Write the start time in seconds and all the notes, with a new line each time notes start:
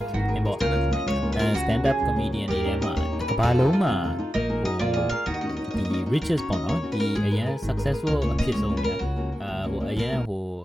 Already playing: F4
0.00 G#4 A#4 B4
0.14 G#1 D#3 F#4
0.28 G#4 A#4 B4
0.45 G#4 A#4 B4
0.60 C#2 C#3 F4 A#4
0.75 A#3 C#4 F4
0.91 A#3 C#4 F4 D#5
1.06 C#2 G#3 C#5
1.22 A#3 C#4 F4
1.32 B4
1.37 A#3 C#4 F4 A#4
1.53 C#2 C#3 F#4
1.69 A#3 C#4 F#4
1.83 A#3 C#4 F#4 G#4
2.00 C#2 C#3
2.16 A#3 C#4 F#4
2.32 A#3 C#4 F#4
2.48 D#2 D#3 G4 A#4
2.65 C#4 D#4 G4
2.80 C#4 D#4 G4 D#5
2.96 D#2 A#3 C#5
3.12 C#4 D#4 G4
3.20 B4
3.28 C#4 D#4 G4 A#4
3.43 F2 F3 F4 A4
3.58 D#4 F4 A4
3.73 D#4 F4 A4
3.88 F2 C3
4.04 D#4 F4 A4
4.19 D#4 F4 A4
4.34 A#1 A#3 D#4 A#4
4.49 D#4 G#4 A#4
4.65 D#4 G#4 A#4 D#5
4.79 A#1 A#3 F4 D5
4.94 G#4 A#4 D5 D#5
5.09 G#4 A#4 D5 F5
5.26 D#2 D#3 F#4 D#5
5.34 D#5
5.41 C#4 D#4 F#4 D#5
5.49 D#5
5.57 C#4 D#4 F#4 D#5
5.64 D#5
5.71 D#2 A#3 D#5
5.78 D#5
5.85 D#5
5.90 C#4 D#4 F#4
5.94 D#5
6.06 C#4 D#4 F#4
6.21 D#2 D#3 A#4
6.37 C#4 D#4 F#4 C#5
6.52 C#4 D#4 F#4 D#5
6.69 D#2 A#3 C#5
6.82 C#4 D#4 F#4
6.92 B4
6.99 C#4 D#4 F#4 A#4
7.15 G#1 G#3 G#4
7.31 G#4 A#4 B4
7.46 G#4 A#4 B4
7.62 G#1 D#3
7.77 G#4 A#4 B4
7.92 G#4 A#4 B4
8.07 C#2 C#3 A#4
8.22 A#3 C#4 F4 C#5
8.38 A#3 C#4 F4 D#5
8.52 C#2 G#3 C#5
8.69 A#3 C#4 F4
8.77 B4
8.84 A#3 C#4 F4 A#4
8.99 C#2 C#3 F#4
9.16 A#3 C#4 F#4
9.32 A#3 C#4 F#4
9.48 C#2 C#3
9.64 A#3 C#4 F#4
9.80 A#3 C#4 F#4
9.97 B1 B2 A#4
10.12 A#3 B3 D#4